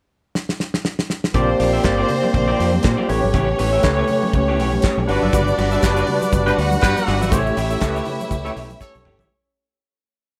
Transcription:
0.35 snare
0.49 snare
0.60 snare
0.74 snare
0.85 snare
0.99 snare
1.10 snare
1.24 snare
1.34 fingered electric bass A#1, tine electric piano A#3 G4 C5 D5, tonewheel organ A#3 D4 G4, string section C4 C5, clean electric guitar C4 F4 G4 D5, kick, closed hi-hat, muted conga, low conga
1.59 fingered electric bass A#1, clean electric guitar C4 F4 G4 D5, open hi-hat, muted conga
1.73 clean electric guitar C4 F4 G4 E5
1.83 fingered electric bass G1, tine electric piano A#3 G4 C5 D5, muted clean electric guitar stroke, kick, snare, clap, closed hi-hat, muted conga
1.98 clean electric guitar C4 F4 G4 D5
2.08 muted clean electric guitar stroke, open hi-hat, low conga
2.23 muted clean electric guitar stroke, high conga
2.34 fingered electric bass A#1, muted clean electric guitar stroke, kick, closed hi-hat, low conga
2.48 clean electric guitar C4 F4 G4 D5
2.58 fingered electric bass F2, clean electric guitar C4 F4 G4 D5, open hi-hat, muted conga
2.72 muted clean electric guitar stroke, high conga
2.83 fingered electric bass A#2, muted clean electric guitar stroke, kick, snare, clap, closed hi-hat, muted conga
2.97 clean electric guitar C4 F4 G4 D5, high conga
3.08 fingered electric bass A1, tine electric piano A3 G4 B4 C#5, tonewheel organ A3 C#4, clean electric guitar B3 E4 G4 C#5, string section C#4 C#5, open hi-hat, muted conga
3.22 fingered electric bass G#1, muted clean electric guitar stroke, high conga
3.34 fingered electric bass A1, clean electric guitar B3 E4 G4 C#5, kick, closed hi-hat, low conga
3.59 fingered electric bass A1, clean electric guitar B3 E4 G4 C#5, open hi-hat, muted conga
3.73 clean electric guitar B3 E4 G4 E5
3.83 fingered electric bass C#2, tine electric piano A3 G4 B4 C#5, muted clean electric guitar stroke, kick, snare, clap, closed hi-hat, muted conga
3.97 clean electric guitar B3 E4 G4 C#5
4.08 muted clean electric guitar stroke, open hi-hat, muted conga, low conga
4.23 muted clean electric guitar stroke, high conga
4.33 fingered electric bass C#2, muted clean electric guitar stroke, kick, closed hi-hat, muted conga, low conga
4.48 clean electric guitar B3 E4 G4 C#5
4.59 fingered electric bass B1, clean electric guitar B3 E4 G4 C#5, open hi-hat, muted conga
4.72 muted clean electric guitar stroke, high conga
4.82 muted clean electric guitar stroke, kick, snare, clap, closed hi-hat, muted conga
4.97 fingered electric bass B1, muted clean electric guitar stroke, high conga
5.07 fingered electric bass G1, tine electric piano G3 D4 F#4 B4, tonewheel organ G3 D4 B4 F#5, string section D4 D5, clean electric guitar D4 F#4 B4 D5, open hi-hat
5.22 fingered electric bass F#1, clean electric guitar D4 F#4 B4 E5, high conga
5.33 fingered electric bass G1, clean electric guitar D4 F#4 B4 D5, kick, closed hi-hat, low conga, shaker
5.47 shaker
5.58 fingered electric bass G1, clean electric guitar D4 F#4 B4 D5, open hi-hat, muted conga, shaker
5.71 clean electric guitar D4 F#4 B4 E5, shaker
5.82 fingered electric bass F#1, tine electric piano G3 D4 F#4 B4, muted clean electric guitar stroke, kick, snare, clap, closed hi-hat, shaker
5.96 clean electric guitar D4 F#4 B4 D5, shaker
6.07 muted clean electric guitar stroke, open hi-hat, muted conga, low conga
6.21 muted clean electric guitar stroke, high conga, shaker
6.32 fingered electric bass G1, muted clean electric guitar stroke, kick, closed hi-hat, muted conga, low conga, shaker
6.46 horn section B3 G4 B4, clean electric guitar D4 F#4 B4 D5, shaker
6.57 fingered electric bass D2, clean electric guitar D4 F#4 B4 D5, string section F#4 F#5, open hi-hat
6.71 high conga, shaker
6.81 fingered electric bass G2, horn section B3 G4 B4, muted clean electric guitar stroke, kick, snare, clap, closed hi-hat, shaker
6.96 muted clean electric guitar stroke, high conga, shaker
7.07 fingered electric bass G1, clean electric guitar D4 F#4 B4 D5, snare, open hi-hat, muted conga
7.21 fingered electric bass G#1, clean electric guitar D4 F#4 B4 E5, high conga, shaker
7.31 fingered electric bass A1, tine electric piano A3 E4 G4 C5, tonewheel organ A3 C#4 G4, clean electric guitar A3 E4 G4 C#5, string section E4 E5, kick, closed hi-hat, muted conga, low conga, shaker
7.39 tine electric piano C#5
7.46 shaker
7.57 fingered electric bass A1, clean electric guitar A3 E4 G4 C#5, open hi-hat, shaker
7.70 clean electric guitar A3 E4 G4 E5, shaker
7.81 fingered electric bass C#2, tine electric piano A3 E4 G4 A4, muted clean electric guitar stroke, kick, snare, clap, closed hi-hat, shaker
7.88 tine electric piano B4
7.95 clean electric guitar A3 E4 G4 C#5, shaker
8.05 muted clean electric guitar stroke, open hi-hat, muted conga, low conga
8.20 muted clean electric guitar stroke, high conga, shaker
8.31 fingered electric bass C#2, muted clean electric guitar stroke, kick, closed hi-hat, low conga, shaker
8.45 clean electric guitar A3 E4 G4 C#5, horn section G4 A4 C#5, shaker
8.56 fingered electric bass B1, clean electric guitar A3 E4 G4 C#5, open hi-hat, muted conga
8.69 muted clean electric guitar stroke, high conga, shaker
8.80 string section C#4 C#5, horn section G4 A4 C#5, muted clean electric guitar stroke, kick, snare, shaker
8.95 fingered electric bass B1, muted clean electric guitar stroke, high conga, shaker
9.05 fingered electric bass G1, clean electric guitar A3 E4 G4 C#5, mid tom, muted conga
9.19 fingered electric bass G#1, clean electric guitar A3 E4 G4 E5, floor tom, high conga, shaker

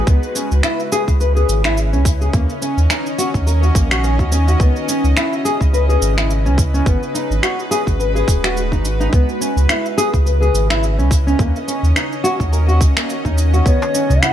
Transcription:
Already playing: synth drone F#4 B4
0.07 sub bass C#2, synth drone C#3, nylon-string guitar B3, kick, shaker
0.19 synth drone C#4
0.23 shaker
0.35 nylon-string guitar C#4, shaker
0.51 sub bass C#2, shaker
0.63 nylon-string guitar E4, finger snap, shaker
0.74 synth drone E4
0.80 shaker
0.92 nylon-string guitar G#4, shaker
1.08 sub bass C#2, synth drone D#5, kick, shaker
1.21 nylon-string guitar B4, shaker
1.36 nylon-string guitar G#4, shaker
1.49 sub bass G#1, shaker
1.64 nylon-string guitar E4, finger snap, shaker
1.77 shaker
1.93 sub bass C#2, nylon-string guitar C#4, shaker
2.05 kick, shaker
2.21 nylon-string guitar G#4, shaker
2.33 sub bass D#2, synth drone D#3, nylon-string guitar A#3, kick, shaker
2.50 shaker
2.62 nylon-string guitar C#4, shaker
2.77 sub bass D#2, shaker
2.87 nylon-string guitar D#4, synth drone F#4 A#4, finger snap, shaker
3.06 shaker
3.18 nylon-string guitar F#4, shaker
3.34 sub bass D#2, kick, shaker
3.47 nylon-string guitar A#4, shaker
3.63 nylon-string guitar F#4, shaker
3.75 sub bass A#1, nylon-string guitar A#3, kick, shaker
3.91 nylon-string guitar F#4, finger snap, shaker
4.04 nylon-string guitar C#4, shaker
4.19 sub bass D#2, nylon-string guitar F#4, kick, shaker
4.32 nylon-string guitar C#4, shaker
4.48 nylon-string guitar F#4, shaker
4.60 sub bass C#2, synth drone C#3, nylon-string guitar B3, kick, shaker
4.76 shaker
4.86 nylon-string guitar C#4, synth drone B4, shaker
4.93 synth drone E4
5.04 sub bass C#2, shaker
5.17 nylon-string guitar E4, finger snap, shaker
5.33 shaker
5.45 nylon-string guitar G#4, shaker
5.61 sub bass C#2, kick, shaker
5.73 nylon-string guitar B4, shaker
5.89 nylon-string guitar G#4, shaker
6.02 sub bass G#1, shaker
6.17 nylon-string guitar E4, finger snap, shaker
6.31 shaker
6.45 sub bass C#2, nylon-string guitar C#4, shaker
6.58 kick, shaker
6.74 nylon-string guitar C#4, shaker
6.86 sub bass G#1, synth drone G#3, nylon-string guitar B3, kick, shaker
7.03 synth drone F#4, shaker
7.14 nylon-string guitar D#4, synth drone D#4, shaker
7.30 sub bass G#1, shaker
7.43 nylon-string guitar F#4, finger snap, shaker
7.59 shaker
7.71 nylon-string guitar G#4, shaker
7.87 sub bass G#1, kick, shaker
7.99 nylon-string guitar B4, shaker
8.15 nylon-string guitar G#4, shaker
8.28 sub bass D#1, kick, shaker
8.44 nylon-string guitar F#4, finger snap, shaker
8.57 shaker
8.72 sub bass G#1, nylon-string guitar D#4, kick, shaker
8.85 shaker
9.00 nylon-string guitar D#4, shaker
9.12 sub bass C#2, synth drone C#3, nylon-string guitar B3, kick, shaker
9.29 synth drone C#4, shaker
9.37 nylon-string guitar C#4, synth drone D#5
9.42 shaker
9.56 sub bass C#2, shaker
9.69 nylon-string guitar E4, finger snap, shaker
9.77 synth drone E4
9.86 shaker
9.98 nylon-string guitar G#4, shaker
10.13 sub bass C#2, kick, shaker
10.26 nylon-string guitar B4, shaker
10.42 nylon-string guitar G#4, shaker
10.54 sub bass G#1, shaker
10.70 nylon-string guitar E4, finger snap, shaker
10.83 shaker
10.98 sub bass C#2, nylon-string guitar C#4, shaker
11.11 kick, shaker
11.27 nylon-string guitar C#4, shaker
11.39 sub bass D#2, synth drone D#3, nylon-string guitar A#3, kick, shaker
11.56 shaker
11.68 nylon-string guitar C#4, shaker
11.74 synth drone A#4
11.80 sub bass D#2, synth drone F#4
11.84 shaker
11.96 nylon-string guitar D#4, finger snap, shaker
12.13 shaker
12.24 nylon-string guitar F#4, shaker
12.40 sub bass D#2, kick, shaker
12.52 nylon-string guitar A#4, shaker
12.68 nylon-string guitar F#4, shaker
12.81 sub bass C#2, kick, shaker
12.97 nylon-string guitar A#3, finger snap, shaker
13.10 shaker
13.25 sub bass D#2, nylon-string guitar D#4, kick, shaker
13.38 shaker
13.54 nylon-string guitar F#4, shaker
13.65 sub bass C#2, synth drone C#3, nylon-string guitar B3, bansuri C#5, kick, shaker
13.82 darbuka ka, darbuka tek, shaker
13.90 synth drone B4
13.94 nylon-string guitar C#4, synth drone E4, shaker
14.10 sub bass C#2, darbuka dum, shaker
14.22 nylon-string guitar E4, bansuri F#5, finger snap, shaker

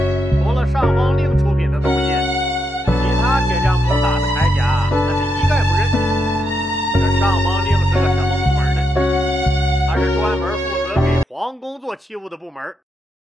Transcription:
Already playing: fingered electric bass F#1, grand piano C#3 C#4 F#4 B4 C#5, violin section E5
0.31 fingered electric bass C#2
0.82 fingered electric bass F#1, grand piano C#3 C#4 F#4 A#4
1.33 fingered electric bass C#2
1.84 grand piano C#4 F#4 A#4, violin section F#5
2.87 fingered electric bass B1, grand piano B2 F#3 D4 A4 B4, violin section A5
3.64 fingered electric bass B1
3.89 grand piano D4 A4 D5, violin section B5
4.41 fingered electric bass F#1
4.91 grand piano D4 A4 B4, violin section A5
5.43 fingered electric bass F#1
5.93 grand piano A3 D4 B4
6.46 violin section A#5
6.94 fingered electric bass F#1, grand piano C#3 C#4 F#4 A#4
7.70 fingered electric bass F#1
7.95 grand piano C#4 F#4 C#5, violin section F#5
8.46 fingered electric bass C#2
8.95 grand piano C#4 F#4 C#5, violin section F#5
9.46 fingered electric bass C#2
9.95 grand piano C#4 F#4 A#4, violin section A#4
10.48 violin section C#5
10.95 fingered electric bass E1, grand piano B2 D4 E4 G4, violin section C#5

